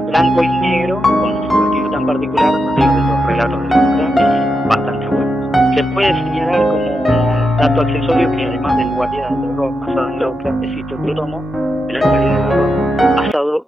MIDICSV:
0, 0, Header, 1, 2, 480
1, 0, Start_track
1, 0, Key_signature, -5, "major"
1, 0, Tempo, 892857
1, 87, Time_signature, 6, 3, 24, 8
1, 2009, Tempo, 914634
1, 2969, Tempo, 1016949
1, 3929, Tempo, 1090909
1, 4409, Tempo, 1165049
1, 4889, Tempo, 1092896
1, 5849, Tempo, 988468
1, 6468, End_track
2, 0, Start_track
2, 0, Title_t, "Grand piano"
2, 0, Program_c, 0, 0
2, 0, Control_c, 0, 64, 127
2, 0, Note_on_c, 0, 36, 53
2, 0, Note_on_c, 0, 48, 41
2, 0, Note_on_c, 0, 56, 43
2, 0, Note_on_c, 0, 63, 41
2, 0, Note_on_c, 0, 79, 66
2, 0, Note_on_c, 0, 80, 82
2, 67, Note_off_c, 0, 56, 0
2, 68, Note_off_c, 0, 36, 0
2, 68, Note_off_c, 0, 63, 0
2, 68, Note_off_c, 0, 80, 0
2, 76, Note_on_c, 0, 80, 88
2, 96, Control_c, 0, 64, 0
2, 96, Note_on_c, 0, 36, 51
2, 99, Note_off_c, 0, 48, 0
2, 102, Note_off_c, 0, 79, 0
2, 176, Control_c, 0, 64, 127
2, 327, Note_on_c, 0, 54, 38
2, 560, Note_on_c, 0, 85, 93
2, 570, Note_off_c, 0, 80, 0
2, 577, Note_on_c, 0, 56, 43
2, 583, Note_on_c, 0, 63, 48
2, 722, Note_off_c, 0, 54, 0
2, 799, Note_off_c, 0, 56, 0
2, 802, Note_off_c, 0, 63, 0
2, 807, Note_on_c, 0, 84, 85
2, 812, Note_off_c, 0, 85, 0
2, 825, Note_on_c, 0, 56, 43
2, 827, Note_on_c, 0, 63, 49
2, 1038, Note_off_c, 0, 56, 0
2, 1039, Note_off_c, 0, 63, 0
2, 1055, Note_on_c, 0, 48, 43
2, 1276, Note_on_c, 0, 82, 96
2, 1284, Note_off_c, 0, 84, 0
2, 1292, Note_on_c, 0, 56, 40
2, 1294, Note_on_c, 0, 63, 46
2, 1431, Note_off_c, 0, 48, 0
2, 1490, Note_on_c, 0, 37, 58
2, 1506, Note_off_c, 0, 56, 0
2, 1507, Note_off_c, 0, 63, 0
2, 1509, Note_off_c, 0, 36, 0
2, 1510, Note_on_c, 0, 80, 86
2, 1519, Note_off_c, 0, 82, 0
2, 1536, Control_c, 0, 64, 0
2, 1623, Control_c, 0, 64, 127
2, 1766, Note_on_c, 0, 53, 45
2, 1996, Note_on_c, 0, 78, 97
2, 2002, Note_off_c, 0, 80, 0
2, 2014, Note_on_c, 0, 61, 50
2, 2015, Note_on_c, 0, 56, 47
2, 2153, Note_off_c, 0, 53, 0
2, 2229, Note_off_c, 0, 56, 0
2, 2229, Note_off_c, 0, 61, 0
2, 2235, Note_on_c, 0, 77, 90
2, 2241, Note_off_c, 0, 78, 0
2, 2250, Note_on_c, 0, 56, 46
2, 2250, Note_on_c, 0, 61, 49
2, 2466, Note_off_c, 0, 56, 0
2, 2466, Note_off_c, 0, 61, 0
2, 2487, Note_on_c, 0, 44, 45
2, 2729, Note_on_c, 0, 56, 41
2, 2731, Note_on_c, 0, 61, 47
2, 2872, Note_off_c, 0, 44, 0
2, 2931, Note_off_c, 0, 37, 0
2, 2951, Note_off_c, 0, 56, 0
2, 2952, Note_off_c, 0, 61, 0
2, 2955, Note_on_c, 0, 36, 57
2, 2955, Note_on_c, 0, 78, 97
2, 2963, Note_off_c, 0, 77, 0
2, 2979, Control_c, 0, 64, 0
2, 3059, Control_c, 0, 64, 127
2, 3187, Note_on_c, 0, 80, 69
2, 3193, Note_off_c, 0, 78, 0
2, 3206, Note_on_c, 0, 51, 42
2, 3424, Note_on_c, 0, 72, 78
2, 3432, Note_off_c, 0, 80, 0
2, 3439, Note_on_c, 0, 63, 45
2, 3440, Note_on_c, 0, 56, 42
2, 3588, Note_off_c, 0, 51, 0
2, 3657, Note_off_c, 0, 36, 0
2, 3664, Note_off_c, 0, 56, 0
2, 3664, Note_off_c, 0, 63, 0
2, 3670, Note_on_c, 0, 75, 79
2, 3676, Note_off_c, 0, 72, 0
2, 3684, Note_on_c, 0, 34, 59
2, 3693, Control_c, 0, 64, 0
2, 3777, Control_c, 0, 64, 127
2, 3921, Note_on_c, 0, 77, 62
2, 3924, Note_off_c, 0, 75, 0
2, 3937, Note_on_c, 0, 49, 37
2, 4155, Note_on_c, 0, 78, 72
2, 4160, Note_off_c, 0, 77, 0
2, 4170, Note_on_c, 0, 61, 36
2, 4171, Note_on_c, 0, 66, 41
2, 4313, Note_off_c, 0, 49, 0
2, 4393, Note_off_c, 0, 34, 0
2, 4394, Note_on_c, 0, 32, 44
2, 4395, Note_off_c, 0, 61, 0
2, 4396, Note_off_c, 0, 66, 0
2, 4405, Note_off_c, 0, 78, 0
2, 4409, Note_on_c, 0, 80, 71
2, 4420, Control_c, 0, 64, 0
2, 4511, Control_c, 0, 64, 127
2, 4658, Note_on_c, 0, 49, 34
2, 4895, Note_on_c, 0, 61, 36
2, 4895, Note_on_c, 0, 65, 39
2, 5042, Note_off_c, 0, 49, 0
2, 5110, Note_off_c, 0, 32, 0
2, 5121, Note_off_c, 0, 61, 0
2, 5121, Note_off_c, 0, 65, 0
2, 5144, Control_c, 0, 64, 0
2, 5148, Note_on_c, 0, 32, 50
2, 5221, Control_c, 0, 64, 127
2, 5382, Note_on_c, 0, 51, 37
2, 5618, Note_off_c, 0, 80, 0
2, 5627, Note_on_c, 0, 60, 34
2, 5628, Note_on_c, 0, 63, 39
2, 5763, Note_off_c, 0, 51, 0
2, 5836, Note_off_c, 0, 60, 0
2, 5836, Note_on_c, 0, 75, 89
2, 5837, Note_off_c, 0, 63, 0
2, 5838, Note_off_c, 0, 32, 0
2, 5842, Note_on_c, 0, 68, 65
2, 5851, Note_on_c, 0, 37, 58
2, 5858, Control_c, 0, 64, 0
2, 5944, Control_c, 0, 64, 127
2, 5969, Note_on_c, 0, 44, 43
2, 6070, Note_off_c, 0, 68, 0
2, 6073, Note_on_c, 0, 73, 65
2, 6080, Note_on_c, 0, 65, 47
2, 6084, Note_off_c, 0, 75, 0
2, 6087, Note_on_c, 0, 53, 41
2, 6163, Note_off_c, 0, 44, 0
2, 6205, Note_on_c, 0, 56, 44
2, 6281, Note_off_c, 0, 53, 0
2, 6308, Note_off_c, 0, 65, 0
2, 6308, Note_on_c, 0, 78, 93
2, 6315, Note_on_c, 0, 70, 67
2, 6322, Note_off_c, 0, 73, 0
2, 6325, Note_on_c, 0, 61, 50
2, 6399, Note_off_c, 0, 56, 0
2, 6441, Note_on_c, 0, 56, 49
2, 6468, Note_off_c, 0, 37, 0
2, 6468, Note_off_c, 0, 56, 0
2, 6468, Note_off_c, 0, 61, 0
2, 6468, Note_off_c, 0, 70, 0
2, 6468, Note_off_c, 0, 78, 0
2, 6468, End_track
0, 0, End_of_file